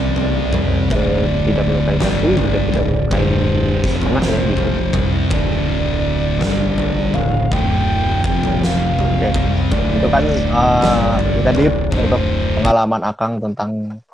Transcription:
0.00 0.88 C2 medium
0.00 0.91 C3 medium
0.00 0.91 G3 loud
0.00 0.91 C4 loud
0.00 0.74 D5 medium
0.16 floor tom medium
0.53 floor tom medium
0.53 mid tom medium
0.90 1.98 D1 medium
0.90 2.01 D2 medium
0.90 2.01 A2 loud
0.90 2.01 D3 loud
0.90 0.96 E5 medium
0.90 kick loud
0.90 floor tom medium
0.95 1.97 D5 loud
2.00 2.71 G1 medium
2.00 2.72 G2 medium
2.00 2.72 D3 medium
2.00 2.72 G3 loud
2.00 3.16 D5 medium
2.00 snare medium
2.00 floor tom medium
2.37 floor tom medium
2.74 3.09 D1 medium
2.74 3.05 D2 medium
2.74 3.05 A2 medium
2.74 floor tom medium
3.11 3.80 D1 medium
3.11 3.82 D2 medium
3.11 3.83 A2 loud
3.11 3.83 D3 loud
3.11 3.93 C5 medium
3.11 kick loud
3.11 floor tom medium
3.11 mid tom medium
3.84 4.90 F1 medium
3.84 4.92 F2 medium
3.84 4.92 C3 medium
3.84 4.93 F3 loud
3.84 kick loud
4.02 floor tom medium
4.22 5.10 C5 medium
4.22 snare medium
4.57 floor tom medium
4.93 5.29 C2 medium
4.93 5.30 C3 medium
4.93 5.31 G3 loud
4.93 5.31 C4 loud
4.93 kick loud
4.93 floor tom medium
4.93 mid tom medium
5.30 6.38 D1 medium
5.30 6.41 D2 medium
5.30 6.41 A2 loud
5.30 6.42 D3 loud
5.30 7.16 D5 loud
5.30 kick loud
5.30 floor tom medium
6.41 7.11 G1 loud
6.41 7.13 G2 medium
6.41 7.13 D3 medium
6.41 7.13 G3 medium
6.41 snare medium
6.41 floor tom medium
6.78 floor tom medium
7.14 7.50 D1 medium
7.14 7.45 D2 medium
7.14 7.45 A2 medium
7.14 7.54 F5 medium
7.14 floor tom medium
7.51 8.20 D1 medium
7.51 8.22 D2 medium
7.51 8.23 A2 medium
7.51 8.23 D3 loud
7.51 8.25 G5 loud
7.51 kick loud
7.51 floor tom medium
7.51 mid tom medium
8.24 9.31 F1 loud
8.24 9.33 F2 medium
8.24 9.33 C3 loud
8.24 9.33 F3 loud
8.24 8.66 G5 loud
8.24 kick medium
8.43 floor tom medium
8.63 9.55 F5 medium
8.63 snare medium
8.99 floor tom medium
9.34 9.70 C2 loud
9.34 9.71 C3 loud
9.34 9.72 G3 loud
9.34 9.72 C4 loud
9.34 kick medium
9.34 floor tom medium
9.34 mid tom medium
9.71 10.78 D1 loud
9.71 10.81 D2 loud
9.71 10.82 A2 loud
9.71 10.81 D3 loud
9.71 10.56 D5 loud
9.71 kick loud
9.71 floor tom medium
10.81 11.52 G1 medium
10.81 11.52 G2 medium
10.81 11.53 D3 medium
10.81 11.53 G3 loud
10.81 11.93 D5 medium
10.81 snare medium
10.81 floor tom medium
11.19 floor tom medium
11.55 11.90 D1 medium
11.55 11.85 D2 medium
11.55 11.85 A2 medium
11.55 floor tom medium
11.91 12.61 D1 medium
11.91 12.62 D2 loud
11.91 12.63 A2 loud
11.91 12.63 D3 loud
11.91 12.64 C5 medium
11.91 kick loud
11.91 floor tom medium
11.91 mid tom medium
12.64 12.71 F1 medium
12.64 12.71 F2 medium
12.64 12.71 C3 medium
12.64 12.71 F3 loud
12.64 12.70 G5 loud
12.64 kick loud

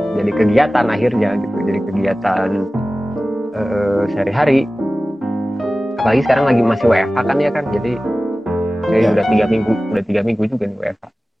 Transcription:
0.00 0.21 F3 soft
0.00 0.21 A3 soft
0.00 0.21 E4 soft
0.00 0.34 D5 medium
0.31 0.68 D#2 medium
0.31 0.68 D#3 medium
0.31 1.49 C5 medium
0.73 1.01 F#3 soft
0.73 1.01 C#4 soft
0.73 1.01 D#4 soft
1.14 1.48 G#2 medium
1.14 1.48 C4 medium
1.53 1.82 F#3 soft
1.53 1.82 G#3 soft
1.53 1.82 A#3 soft
1.53 1.82 C4 medium
1.93 2.29 A#1 medium
2.35 2.63 A3 soft
2.35 2.63 A#3 soft
2.35 2.63 D4 medium
2.74 3.10 F1 medium
3.16 3.44 A3 soft
3.16 3.44 A#3 soft
3.16 3.44 D4 soft
3.56 3.91 D#2 medium
3.96 4.25 E3 soft
3.96 4.25 G3 soft
3.96 4.25 C#4 soft
3.96 4.25 D#4 soft
4.40 4.75 A#1 medium
4.79 5.08 E3 soft
4.79 5.08 G3 soft
4.79 5.08 C#4 soft
4.79 5.09 D#4 soft
5.21 5.57 G#2 medium
5.21 5.57 C4 medium
5.60 5.91 G#3 soft
5.60 5.91 C4 soft
5.60 6.03 D#5 medium
5.64 5.92 G4 soft
5.98 6.38 D#2 medium
5.98 6.05 G#5 medium
6.26 6.43 G5 medium
6.38 6.79 F5 medium
6.44 6.72 G#3 soft
6.44 6.72 C4 soft
6.44 6.73 G4 soft
6.80 7.19 G2 medium
6.80 7.19 G3 medium
6.80 7.99 D5 medium
7.24 7.53 G3 soft
7.24 7.53 A#3 soft
7.24 7.53 F4 medium
7.66 8.00 C2 medium
8.04 8.33 A3 soft
8.04 8.33 A#3 soft
8.04 8.33 C4 soft
8.04 8.33 D4 soft
8.04 8.33 E4 medium
8.46 8.81 F2 medium
8.46 8.81 A3 medium
8.83 9.15 F3 soft
8.83 9.14 A3 soft
8.83 9.15 E4 medium
8.83 9.21 C5 medium
9.20 9.25 F5 medium
9.20 9.88 F#5 medium
9.27 9.62 D2 medium
9.67 9.95 F#3 soft
9.67 9.96 C4 soft
9.67 9.96 D4 soft

